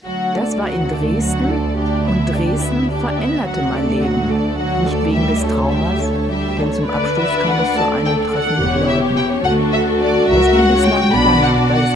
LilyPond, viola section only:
\new Staff \with { instrumentName = "Viola section" } { \time 6/8 \key d \major \tempo 4. = 71 fis8 a8 fis8 a8 fis8 a8 | d'8 b8 d'8 b8 d'8 b8 | fis8 a8 fis8 a8 fis8 a8 | g8 a8 g8 a8 g8 a8 |
b'4. a'4. | g'4. fis'4.~ | fis'4. d'4. | }